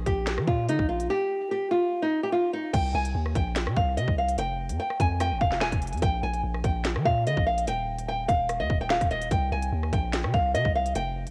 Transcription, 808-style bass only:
0.07 0.39 A#1 loud
0.38 0.47 F3 loud
0.48 0.70 A#2 loud
0.68 0.79 D3 medium
0.79 1.08 A#1 loud
2.74 2.94 C2 loud
2.94 3.14 C2 loud
3.15 3.35 D#2 loud
3.35 3.68 A#1 loud
3.67 3.76 C3 medium
3.77 3.98 C2 loud
3.97 4.07 C3 loud
4.08 4.37 C2 loud
4.38 4.71 F1 loud
4.70 4.79 F2 loud
5.00 5.33 F2 loud
5.31 5.40 G#1 loud
5.41 5.63 F1 loud
5.61 5.72 D#1 loud
5.72 5.94 F1 loud
5.93 6.02 F2 loud
6.02 6.22 A#1 loud
6.23 6.43 A#1 loud
6.44 6.63 A#1 loud
6.64 6.97 A#1 loud
6.96 7.05 F3 loud
7.05 7.27 A#2 loud
7.26 7.36 D3 loud
7.37 7.66 A#1 loud
7.67 8.26 D#1 loud
8.28 8.61 D#1 loud
8.60 8.69 D#2 loud
8.70 9.00 D#1 loud
9.01 9.30 D#1 loud
9.31 9.51 C2 loud
9.52 9.72 C2 loud
9.72 9.92 D#2 loud
9.93 10.26 A#1 loud
10.24 10.34 C3 loud
10.34 10.56 C2 loud
10.55 10.65 C3 loud
10.65 10.94 C2 loud
10.96 11.29 F1 loud
11.27 11.31 F2 loud

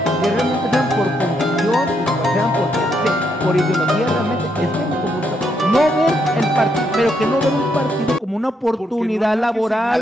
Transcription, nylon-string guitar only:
0.05 0.69 F3 medium
0.05 0.33 C4 medium
0.05 0.34 D#4 medium
0.05 0.34 G#4 medium
0.37 0.83 C4 medium
0.37 0.83 D#4 medium
0.37 0.83 G#4 medium
0.72 1.36 C3 medium
0.90 1.34 C4 medium
0.90 1.34 D#4 medium
0.90 1.35 G#4 medium
1.39 2.03 F3 medium
1.39 1.71 C4 medium
1.39 1.71 D#4 medium
1.39 1.71 G#4 medium
1.88 2.17 C4 medium
1.88 2.17 D#4 medium
1.88 2.17 G#4 medium
2.07 2.70 C3 medium
2.24 2.69 C4 medium
2.24 2.69 D#4 medium
2.24 2.69 G#4 medium
2.74 3.37 G#2 medium
2.74 2.93 F#3 medium
2.74 2.93 C4 medium
2.74 2.94 F4 medium
3.07 3.52 F#3 medium
3.07 3.52 C4 medium
3.07 3.52 F4 medium
3.41 4.04 D#3 medium
3.58 4.03 F#3 medium
3.58 4.03 C4 medium
4.08 4.71 G#2 medium
4.08 4.39 F#3 medium
4.08 4.39 C4 medium
4.08 4.40 F4 medium
4.57 4.85 F#3 medium
4.57 4.85 C4 medium
4.57 4.86 F4 medium
4.75 5.38 D#3 medium
4.93 5.37 F#3 medium
4.93 5.37 C4 medium
4.93 5.37 F4 medium
5.41 6.05 G3 medium
5.41 5.61 B3 soft
5.41 5.61 D4 medium
5.41 5.61 F#4 medium
5.74 6.19 B3 medium
5.74 6.19 D4 medium
5.74 6.20 F#4 medium
6.08 6.72 D3 medium
6.25 6.70 B3 medium
6.25 6.70 D4 medium
6.25 6.70 F#4 medium
6.74 7.38 G3 medium
6.74 7.06 B3 medium
6.74 7.07 D4 medium
6.74 7.07 F#4 medium
7.23 7.53 B3 medium
7.23 7.53 D4 medium
7.23 7.53 F#4 medium
7.42 8.06 D3 medium
7.58 8.04 B3 medium
7.58 8.04 D4 medium
7.58 8.04 F#4 medium
8.08 8.18 C#3 medium
8.08 8.18 B3 medium
8.08 8.18 E4 medium
8.08 8.18 G#4 medium

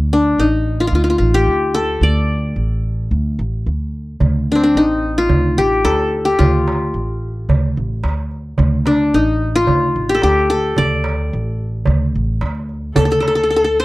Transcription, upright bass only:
0.00 0.34 D2 medium
0.38 0.88 A1 medium
0.92 1.17 D2 medium
1.20 1.45 A1 medium
1.47 1.98 D2 medium
2.01 2.52 D2 medium
2.56 3.07 A1 medium
3.11 3.36 D2 medium
3.39 3.64 A1 medium
3.66 4.17 D2 medium
4.21 4.71 D2 medium
4.75 5.26 A1 medium
5.29 5.55 D2 medium
5.57 5.83 A1 medium
5.84 6.35 D2 medium
6.40 6.90 D2 medium
6.94 7.45 A1 medium
7.49 7.74 D2 medium
7.77 8.02 A1 medium
8.04 8.55 D2 medium
8.59 9.09 D2 loud
9.14 9.64 A1 medium
9.68 9.93 D2 medium
9.96 10.21 A1 medium
10.23 10.74 D2 medium
10.78 11.29 D2 medium
11.33 11.83 A1 medium
11.87 12.12 D2 medium
12.15 12.40 A1 medium
12.42 12.92 D2 medium
12.97 13.84 D2 medium

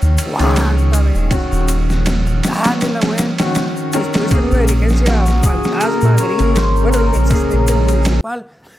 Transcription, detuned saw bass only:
0.02 0.17 D#2 medium
0.40 1.10 C#2 medium
1.15 1.29 D#1 medium
1.52 2.41 D#1 loud
4.52 5.40 A#1 loud
6.02 6.17 A#2 medium
6.40 7.11 G#1 medium
7.15 7.30 A#1 medium
7.53 8.21 A#1 medium

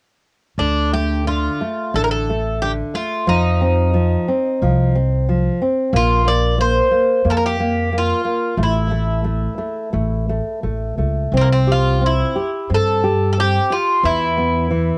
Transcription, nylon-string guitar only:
0.59 1.26 D3 soft
0.93 1.26 A3 soft
1.27 1.60 D3 soft
1.61 1.94 A3 soft
1.94 2.27 D3 soft
2.29 2.61 A3 soft
2.62 2.94 D3 soft
2.94 3.27 A3 soft
3.27 3.92 F3 medium
3.61 3.94 C4 soft
3.94 4.27 F3 soft
4.28 4.61 C4 soft
4.62 4.94 F3 soft
4.95 5.27 C4 medium
5.29 5.60 F3 soft
5.62 5.92 C4 soft
5.93 6.24 A#3 medium
6.25 6.57 A#3 medium
6.58 6.90 A#3 soft
6.91 7.24 A#3 soft
7.25 7.58 A#3 medium
7.60 7.92 A#3 soft
7.93 8.23 A#3 soft
8.25 8.57 A#3 soft
8.58 8.90 A3 medium
8.91 9.23 A3 soft
9.24 9.57 A3 soft
9.58 9.91 A3 soft
9.93 10.28 A3 medium
10.29 10.62 A3 soft
10.63 10.97 A3 soft
10.98 11.32 A3 soft
11.34 12.00 C4 medium
11.67 12.01 G4 soft
12.01 12.35 C4 soft
12.36 12.69 G4 soft
12.70 13.03 C4 soft
13.04 13.36 G4 soft
13.38 13.70 C4 soft
13.70 14.03 G4 soft
14.04 14.69 E3 medium
14.38 14.70 B3 soft
14.71 14.98 E3 soft

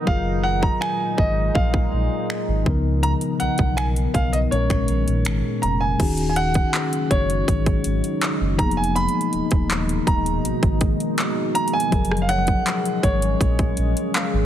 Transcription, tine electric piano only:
0.05 2.61 F#3 medium
0.05 2.62 F4 medium
0.05 2.63 G#4 medium
0.11 2.64 A#4 medium
2.65 4.47 C#3 medium
2.65 4.49 F3 medium
2.65 4.48 B3 medium
2.65 4.48 D#4 medium
2.70 4.50 A#4 medium
4.50 5.96 A#2 medium
4.50 5.97 G#3 medium
4.50 5.98 C#4 medium
4.55 5.99 A#4 medium
5.98 8.54 D#3 medium
5.98 8.55 C#4 medium
5.98 8.56 D#4 medium
5.98 8.56 F#4 medium
6.03 8.57 G#4 medium
8.57 11.50 F3 medium
8.57 11.51 B3 medium
8.57 11.52 D#4 medium
8.57 11.52 G#4 medium
8.62 11.53 A#3 medium
11.90 14.45 F3 medium
11.90 14.45 F#3 medium
11.90 14.45 G#4 medium
11.95 14.45 A#4 medium

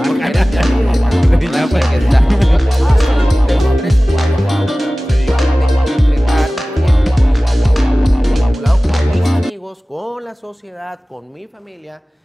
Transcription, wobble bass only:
0.53 1.09 A#1 loud
1.12 1.39 F2 loud
1.71 1.98 D2 loud
2.01 2.40 A#1 loud
2.42 3.29 C2 loud
3.31 3.59 A#1 loud
3.60 3.76 C2 loud
4.08 4.35 D#2 loud
4.38 4.65 G2 loud
5.27 5.84 C2 loud
6.16 6.43 A#1 loud
6.76 7.03 D#2 loud
7.06 7.16 C2 loud
7.17 7.79 A#1 medium
7.79 8.05 A1 medium
8.06 8.34 F1 loud
8.36 8.51 A#1 loud
8.84 9.11 D2 loud
9.14 9.41 F2 loud

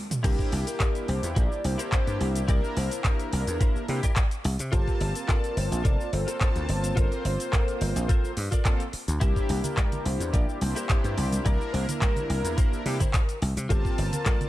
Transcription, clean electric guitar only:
0.10 muted clean electric guitar stroke soft
0.23 0.52 E4 loud
0.23 0.52 G4 loud
0.23 0.52 A#4 loud
0.23 0.52 C5 loud
0.79 1.08 E4 medium
0.79 1.08 G4 medium
0.79 1.08 A#4 medium
0.79 1.09 D5 loud
1.35 1.57 E4 medium
1.35 1.58 G4 medium
1.35 1.58 A#4 medium
1.35 1.58 C5 loud
1.78 1.99 E4 medium
1.78 2.00 G4 medium
1.78 2.00 A#4 medium
1.78 2.00 C5 loud
2.20 muted clean electric guitar stroke soft
2.48 2.76 E4 loud
2.48 2.77 G4 loud
2.48 2.77 A#4 loud
2.48 2.77 D5 loud
3.04 3.32 E4 medium
3.04 3.33 G4 medium
3.04 3.33 A#4 medium
3.04 3.33 C5 loud
3.60 3.82 E4 medium
3.60 3.82 G4 medium
3.60 3.82 A#4 medium
3.60 3.83 C5 loud
4.03 4.24 E4 medium
4.03 4.24 G4 medium
4.03 4.24 A#4 medium
4.03 4.25 D5 loud
4.44 muted clean electric guitar stroke soft
4.72 5.00 F4 loud
4.72 5.00 A4 loud
4.72 5.01 A#4 loud
4.72 5.01 C5 loud
5.28 5.56 F4 medium
5.28 5.57 A4 medium
5.28 5.57 A#4 medium
5.28 5.57 D5 loud
5.84 6.06 F4 medium
5.84 6.06 A4 medium
5.84 6.06 A#4 medium
5.84 6.07 C5 loud
6.27 6.48 F4 medium
6.27 6.48 A4 medium
6.27 6.48 A#4 medium
6.27 6.49 C5 loud
6.68 muted clean electric guitar stroke soft
6.96 7.24 F4 loud
6.96 7.25 A4 loud
6.96 7.25 A#4 loud
6.96 7.25 C5 loud
7.52 7.81 F4 medium
7.52 7.81 A4 medium
7.52 7.81 A#4 medium
7.52 7.81 C5 loud
8.08 8.30 F4 medium
8.08 8.30 A4 medium
8.08 8.31 A#4 medium
8.08 8.31 C5 loud
8.51 8.72 F4 medium
8.51 8.73 A4 medium
8.51 8.73 A#4 medium
8.51 8.73 D5 loud
8.92 muted clean electric guitar stroke soft
9.20 9.49 E4 loud
9.20 9.49 G4 loud
9.20 9.49 A#4 loud
9.20 9.50 C5 loud
9.76 10.05 E4 medium
9.76 10.05 G4 medium
9.76 10.06 A#4 medium
9.76 10.06 D5 loud
10.33 10.55 E4 medium
10.33 10.55 G4 medium
10.33 10.55 A#4 medium
10.33 10.55 D5 loud
10.75 10.97 E4 medium
10.75 10.97 G4 medium
10.75 10.97 A#4 medium
10.75 10.97 C5 medium
11.17 muted clean electric guitar stroke soft
11.45 11.73 E4 loud
11.45 11.74 G4 loud
11.45 11.74 A#4 loud
11.45 11.74 D5 loud
12.01 12.29 E4 medium
12.01 12.30 G4 medium
12.01 12.30 A#4 medium
12.01 12.30 C5 loud
12.57 12.79 E4 medium
12.57 12.79 G4 medium
12.57 12.79 A#4 medium
12.57 12.80 C5 loud
13.00 13.21 E4 medium
13.00 13.21 G4 medium
13.00 13.13 A#4 medium
13.00 13.22 C5 loud
13.14 13.40 A#4 medium
13.41 muted clean electric guitar stroke soft
13.69 13.98 F4 loud
13.69 13.98 A4 loud
13.69 13.98 A#4 loud
13.69 13.98 C5 loud
14.25 14.49 F4 medium
14.25 14.49 A4 medium
14.25 14.49 A#4 medium
14.25 14.49 D5 loud

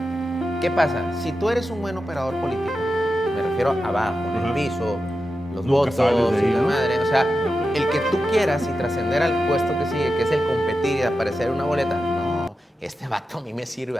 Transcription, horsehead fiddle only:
0.00 0.42 C4 medium
0.41 1.39 F4 medium
2.30 2.51 F4 medium
2.50 2.69 G4 medium
2.68 2.76 C5 medium
2.75 3.27 A4 medium
3.26 3.69 G4 medium
3.70 5.40 F4 medium
6.07 6.14 A4 medium
6.13 6.74 G4 medium
6.73 7.49 A4 medium
7.47 7.65 F4 medium
7.64 7.77 G4 medium
7.78 7.89 A4 medium
7.88 8.02 C5 medium
7.88 7.93 D5 medium
8.03 8.13 C5 medium
8.14 8.25 G4 medium
8.24 8.37 A4 medium
8.36 8.50 G4 medium
8.48 8.62 F4 medium
8.64 9.93 F4 medium
9.91 10.85 A4 medium
10.83 11.33 G4 medium
11.32 12.47 F4 medium

